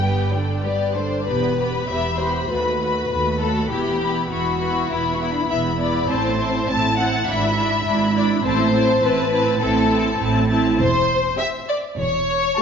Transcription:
Already playing: G1 G2 G5
0.00 G3 B3 G4 B4
0.32 D3 G3 D4 D5
0.63 G3 B3 G4 B4 D5
0.95 D3 G3 D4 C5 D5
1.26 E1 E2 B3 G4 B4 B5
1.59 B3 G4 B5
1.88 E1 E2 B3 G4 E5 B5
2.19 B3 G4 C5 B5
2.49 D#2 A3 F#4 B4 B5
2.81 A3 F#4 B5
3.10 D#2 A3 F#4 B5
3.41 A3 F#4 A4 B5
3.70 E1 E2 B3 E4 G4 B5
4.01 B3 E4 B5
4.30 E1 E2 B3 E4 F#4 B5
4.61 B3 E4 B5
4.90 E1 E2 B3 E4 B5
5.15 F#4
5.20 B3 E4 B5
5.32 D4
5.41 E4
5.50 E1 E2 B3 E4 E5 B5
5.79 B3 E4 D5 B5
6.09 A1 A2 C4 E4 C5 A5
6.39 C4 E4 A5
6.68 A1 A2 C4 E4 A5
6.98 C4 E4 F#5 A5
7.28 G#1 G#2 D4 E4 E5 B5
7.57 D4 E4 B5
7.86 G#1 G#2 D4 E4 B5
8.15 D4 E4 D5 B5
8.44 A1 A2 C4 E4 C5 A5
8.74 C4 E4 A5
9.03 A1 A2 C4 E4 B4 A5
9.33 C4 E4 A5
9.62 A1 A2 C4 E4 A4 A5
9.91 C4 E4 A5
10.20 A1 A2 C4 E4 A5
10.50 C4 E4 A5
10.79 E1 E2 C5
11.39 C4 G4 E5 G5
11.69 D5
11.98 E1 E2 C#5
12.58 A3 G4 A5

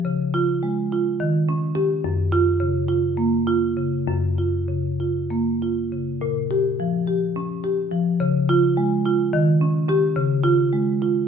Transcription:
0.05 C#3
0.34 F4
0.63 G#3
0.92 F4
1.20 D#3
1.49 C#4
1.75 C#4 G4
2.04 F#2
2.32 F4
2.60 C#3
2.89 F4
3.17 A#3
3.47 F4
3.77 C#3
4.08 F#2
4.38 F4
4.69 C#3
5.00 F4
5.30 A#3
5.62 F4
5.92 C#3
6.21 A#2
6.51 G4
6.80 F3
7.07 G4
7.36 C#4
7.64 G4
7.91 F3
8.20 C#3
8.49 F4
8.77 G#3
9.05 F4
9.33 D#3
9.61 C#4
9.89 C#4 G4
10.16 C#3
10.44 F4
10.73 G#3
11.02 F4

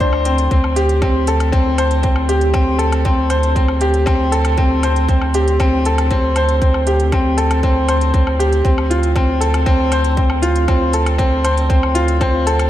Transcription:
Already playing: D2 C4 D4 F4 A4
0.00 C5, kick, closed hi-hat
0.13 low woodblock
0.25 C4, closed hi-hat
0.38 closed hi-hat
0.51 D2 C4, kick, closed hi-hat
0.64 low woodblock
0.76 G4, closed hi-hat
0.89 closed hi-hat
1.02 C4, kick, closed hi-hat, low woodblock
1.27 A4, closed hi-hat
1.40 closed hi-hat, low woodblock
1.52 C4, kick, closed hi-hat
1.78 C5, closed hi-hat, low woodblock
1.91 closed hi-hat
2.03 C4, kick, closed hi-hat
2.16 low woodblock
2.29 G4, closed hi-hat
2.41 closed hi-hat
2.54 C4, kick, closed hi-hat, low woodblock
2.79 A4, closed hi-hat
2.92 closed hi-hat, low woodblock
3.05 C4, kick, closed hi-hat
3.30 C5, closed hi-hat, low woodblock
3.43 closed hi-hat
3.56 C4, kick, closed hi-hat
3.68 low woodblock
3.81 G4, closed hi-hat
3.94 closed hi-hat
4.06 C4, kick, closed hi-hat, low woodblock
4.32 A4, closed hi-hat
4.45 closed hi-hat, low woodblock
4.57 C4, kick, closed hi-hat
4.83 C5, closed hi-hat, low woodblock
4.96 closed hi-hat
5.09 C4, kick, closed hi-hat
5.22 low woodblock
5.34 G4, closed hi-hat
5.48 closed hi-hat
5.60 C4, kick, closed hi-hat, low woodblock
5.85 A4, closed hi-hat
5.98 closed hi-hat, low woodblock
6.11 C4, kick, closed hi-hat
6.36 C5, closed hi-hat, low woodblock
6.49 closed hi-hat
6.62 C4, kick, closed hi-hat
6.74 low woodblock
6.87 G4, closed hi-hat
7.00 closed hi-hat
7.12 C4, kick, closed hi-hat, low woodblock
7.37 A4, closed hi-hat
7.51 closed hi-hat, low woodblock
7.63 C4, kick, closed hi-hat
7.89 C5, closed hi-hat, low woodblock
8.01 closed hi-hat
8.14 C4, kick, closed hi-hat
8.27 low woodblock
8.39 G4, closed hi-hat
8.53 closed hi-hat
8.65 D2 C4, kick, closed hi-hat
8.78 low woodblock
8.90 F4, closed hi-hat
9.03 closed hi-hat
9.16 C4, kick, closed hi-hat, low woodblock
9.41 A4, closed hi-hat
9.54 closed hi-hat, low woodblock
9.66 C4, kick, closed hi-hat
9.92 C5, closed hi-hat, low woodblock
10.04 closed hi-hat
10.17 C4, kick, closed hi-hat
10.30 low woodblock
10.42 F4, closed hi-hat
10.56 closed hi-hat
10.68 C4, kick, closed hi-hat, low woodblock
10.93 A4, closed hi-hat
11.06 closed hi-hat, low woodblock
11.18 C4, kick, closed hi-hat
11.44 C5, closed hi-hat, low woodblock
11.57 closed hi-hat
11.70 C4, kick, closed hi-hat
11.83 low woodblock
11.95 F4, closed hi-hat
12.08 closed hi-hat
12.21 C4, kick, closed hi-hat, low woodblock
12.47 A4, closed hi-hat
12.59 closed hi-hat, low woodblock

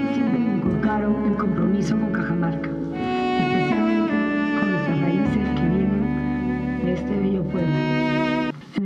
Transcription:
Already playing: A1 E3 A3 C#4
0.07 C#4
0.26 E3 B3
0.45 C#4
0.65 C#2 A3
0.85 C#4
1.04 G#3 A3
1.24 C#4
1.43 A3
1.63 C#4
1.82 E3
2.02 C#4
2.21 A3
2.41 C#4
2.60 E3
2.80 C#4
2.96 B1 F#4
3.18 D4
3.36 A3
3.55 D4
3.71 A3 E4
3.93 D4
4.09 F#3 D4
4.31 D4
4.50 A3
4.69 D4
4.86 F#3 C#4
5.07 D4
5.25 D2 B3
5.44 D4
5.63 A3 B3
5.82 D4
6.01 B3
6.20 D4
6.39 F#3
6.59 D4
6.79 B3
6.97 D4
7.15 F#3
7.34 D4
7.53 B1 D#4
7.72 F#4
7.89 B3
8.09 F#4
8.27 B3
8.45 F#4

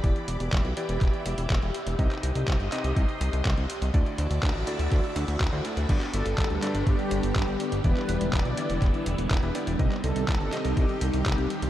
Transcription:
Already playing: B5 D6
0.04 E1 E3 B3 E4 G4 D5 E5, kick, closed hi-hat
0.16 closed hi-hat
0.28 E1, closed hi-hat
0.40 E1, closed hi-hat
0.52 E1, kick, clap, closed hi-hat
0.65 B1, closed hi-hat
0.77 E3 B3 E4 G4 D5, closed hi-hat
0.89 E1, closed hi-hat
1.01 E1, kick, clap, closed hi-hat
1.13 closed hi-hat
1.26 E1, closed hi-hat
1.38 E1, closed hi-hat
1.50 E1, kick, clap, closed hi-hat
1.62 E1, closed hi-hat
1.75 closed hi-hat
1.87 E1, closed hi-hat
1.99 C2 C3 C4 D#4 G4 D#5 C6 D#6, kick, closed hi-hat
2.11 clap, closed hi-hat
2.23 C2, closed hi-hat
2.35 C2, closed hi-hat
2.48 C2, kick, clap, closed hi-hat
2.60 G1, closed hi-hat
2.72 C3 C4 D#4 G4 D#5, clap, closed hi-hat
2.84 C2, closed hi-hat
2.96 C2, kick, closed hi-hat
3.09 closed hi-hat
3.21 C2, closed hi-hat
3.33 C2, closed hi-hat
3.45 C2, kick, clap, closed hi-hat
3.57 C2, closed hi-hat
3.70 closed hi-hat
3.82 C2, closed hi-hat
3.94 D2 D3 A3 E4 F#4 D5 E5 A5 D6, kick, closed hi-hat
4.06 closed hi-hat
4.18 D2, closed hi-hat
4.30 D2, closed hi-hat
4.43 D2, kick, clap, closed hi-hat
4.55 A1, closed hi-hat
4.67 D3 A3 E4 F#4 D5, closed hi-hat
4.79 D2, closed hi-hat
4.92 D2, kick, clap, closed hi-hat
5.04 closed hi-hat
5.16 D2, closed hi-hat
5.28 D2, closed hi-hat
5.40 D2, kick, clap, closed hi-hat
5.52 D2 D3 A3 E4 F#4 C5, closed hi-hat
5.65 A3 E4 F#4 D5, closed hi-hat
5.77 D2, closed hi-hat
5.89 G1 G2 D3 G3 B3 D4 G4 D5, kick, closed hi-hat, crash
6.01 clap, closed hi-hat
6.14 G1 A4, closed hi-hat
6.26 G1, closed hi-hat
6.38 G1, kick, clap, closed hi-hat
6.50 D2, closed hi-hat
6.62 G2 B3 D4 G4 D5, clap, closed hi-hat
6.74 G1, closed hi-hat
6.87 G1 G4, kick, closed hi-hat
6.99 closed hi-hat
7.11 G1, closed hi-hat
7.23 G1, closed hi-hat
7.35 G1 G4, kick, clap, closed hi-hat
7.48 G1, closed hi-hat
7.60 closed hi-hat
7.72 G1, closed hi-hat
7.84 E1 E3 B3 E4 G4 B4 D5, kick, closed hi-hat
7.97 clap, closed hi-hat
8.09 E1, closed hi-hat
8.21 E1, closed hi-hat
8.33 E1 D5, kick, clap, closed hi-hat
8.45 B1, closed hi-hat
8.57 E3 B3 E4 G4 D5, closed hi-hat
8.70 E1, closed hi-hat
8.82 E1, kick, clap, closed hi-hat
8.94 closed hi-hat
9.06 E1, closed hi-hat
9.18 E1, closed hi-hat
9.31 E1, kick, clap, closed hi-hat
9.43 E1 E3 B3 E4 G4 B4, closed hi-hat
9.55 B3 E4 G4 D5, closed hi-hat
9.67 E1, closed hi-hat
9.79 C2 C3 D#3 C4 D#4 G4 D#5, kick, closed hi-hat
9.92 clap, closed hi-hat
10.04 C2 A4, closed hi-hat
10.16 C2, closed hi-hat
10.28 C2, kick, clap, closed hi-hat
10.40 G1, closed hi-hat
10.53 C3 C4 D#4 G4 D#5, clap, closed hi-hat
10.65 C2, closed hi-hat
10.77 C2 G4, kick, closed hi-hat
10.89 closed hi-hat
11.01 C2, closed hi-hat
11.14 C2, closed hi-hat
11.26 C2 G4, kick, clap, closed hi-hat
11.38 C2, closed hi-hat
11.50 closed hi-hat
11.62 C2, closed hi-hat

